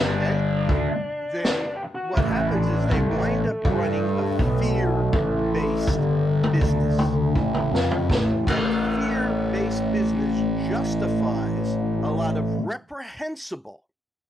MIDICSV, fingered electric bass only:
0, 0, Header, 1, 2, 480
1, 0, Start_track
1, 0, Tempo, 742574
1, 1395, Time_signature, 4, 2, 24, 8
1, 8456, End_track
2, 0, Start_track
2, 0, Title_t, "Fingered electric bass"
2, 0, Program_c, 0, 33
2, 0, Note_on_c, 0, 31, 82
2, 412, Note_off_c, 0, 31, 0
2, 446, Note_on_c, 0, 38, 78
2, 553, Note_off_c, 0, 38, 0
2, 1400, Note_on_c, 0, 33, 84
2, 1621, Note_off_c, 0, 33, 0
2, 1638, Note_on_c, 0, 33, 66
2, 1859, Note_off_c, 0, 33, 0
2, 1884, Note_on_c, 0, 36, 84
2, 1991, Note_off_c, 0, 36, 0
2, 2001, Note_on_c, 0, 33, 74
2, 2221, Note_off_c, 0, 33, 0
2, 2356, Note_on_c, 0, 43, 84
2, 2809, Note_off_c, 0, 43, 0
2, 2837, Note_on_c, 0, 35, 83
2, 3289, Note_off_c, 0, 35, 0
2, 3312, Note_on_c, 0, 33, 80
2, 3767, Note_off_c, 0, 33, 0
2, 3793, Note_on_c, 0, 31, 83
2, 4247, Note_off_c, 0, 31, 0
2, 4273, Note_on_c, 0, 38, 74
2, 4727, Note_off_c, 0, 38, 0
2, 4753, Note_on_c, 0, 33, 73
2, 4976, Note_off_c, 0, 33, 0
2, 4988, Note_on_c, 0, 41, 60
2, 5214, Note_off_c, 0, 41, 0
2, 5231, Note_on_c, 0, 33, 80
2, 5366, Note_off_c, 0, 33, 0
2, 5472, Note_on_c, 0, 33, 82
2, 8097, Note_off_c, 0, 33, 0
2, 8456, End_track
0, 0, End_of_file